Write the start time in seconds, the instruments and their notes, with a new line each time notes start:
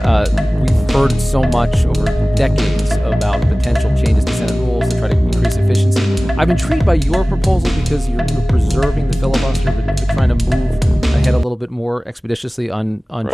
Already playing: analog synth pad D#5
0.04 wobble bass G#1, analog synth pad C4 G#4, kick
0.26 closed hi-hat
0.38 closed hi-hat, low woodblock
0.68 kick, closed hi-hat
0.89 wobble bass D#1, snare
1.10 closed hi-hat
1.43 low woodblock
1.52 closed hi-hat
1.73 kick
1.95 closed hi-hat
2.06 closed hi-hat, low woodblock
2.16 wobble bass G#1
2.37 closed hi-hat
2.58 snare
2.79 closed hi-hat
2.91 low woodblock
3.00 wobble bass A#1
3.12 low woodblock
3.21 closed hi-hat
3.33 low woodblock
3.42 wobble bass C2, analog synth pad G4, kick
3.64 closed hi-hat
3.75 closed hi-hat, low woodblock
4.06 kick, closed hi-hat
4.27 wobble bass A#1, snare
4.48 closed hi-hat
4.81 low woodblock
4.91 closed hi-hat
5.11 kick
5.33 closed hi-hat
5.45 closed hi-hat, low woodblock
5.54 wobble bass G2
5.75 closed hi-hat
5.96 snare
6.17 wobble bass A#1, closed hi-hat
6.29 low woodblock
6.50 low woodblock
6.59 closed hi-hat
6.71 low woodblock
6.80 wobble bass F1, analog synth pad G#4 F5, kick
7.02 closed hi-hat
7.14 closed hi-hat, low woodblock
7.44 kick, closed hi-hat
7.65 wobble bass D#1, snare
7.86 closed hi-hat
8.19 low woodblock
8.28 closed hi-hat
8.49 kick
8.70 closed hi-hat
8.83 closed hi-hat, low woodblock
8.92 wobble bass F1
9.13 closed hi-hat
9.34 snare
9.55 closed hi-hat
9.67 low woodblock
9.76 wobble bass G1
9.88 low woodblock
9.97 closed hi-hat
10.09 low woodblock
10.18 wobble bass D#1, analog synth pad A#3 G4 D#5, kick
10.40 closed hi-hat
10.52 closed hi-hat, low woodblock
10.82 kick, closed hi-hat
11.03 wobble bass C#2, snare
11.24 closed hi-hat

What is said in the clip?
Uh, we've heard so much over decades about potential changes to Senate rules to try to increase efficiency. I'm intrigued by your proposal because you're, you're preserving the filibuster, but, but trying to move ahead a little bit more expeditiously on, on Right.